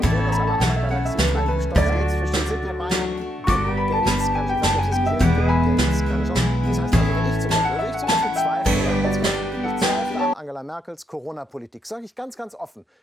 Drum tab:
CC |------|------|------|------|
RD |------|------|------|------|
HH |x-x-x-|x-x-x-|x-x-x-|x-x-x-|
SD |--o-o-|--o-o-|--o-o-|--o-o-|
BD |o-----|o-----|o-----|o-----|

CC |------|x-----|
RD |------|--x-x-|
HH |x-x-x-|------|
SD |--o-o-|--o-o-|
BD |o-----|o-----|